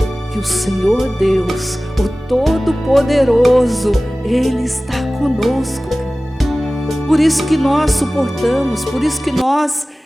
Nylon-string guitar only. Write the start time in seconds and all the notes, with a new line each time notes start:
0.00 A3 D4 F#4
1.47 F#3 A3 D4 F#4
1.97 A3 D4 F#4
2.46 A2 E3 B3 C4 E4
2.95 B3 C4 E4
3.45 E3 B3 C4 E4
3.94 B3 C4 E4
5.42 E3 B3 C4 E4
5.91 B3 C4 E4
6.40 D3 A3 D4 F#4
6.89 A3 D4 F#4
7.38 D3 A3 D4 F#4
7.88 A3 D4 F#4
9.35 D3 A3 D4 F#4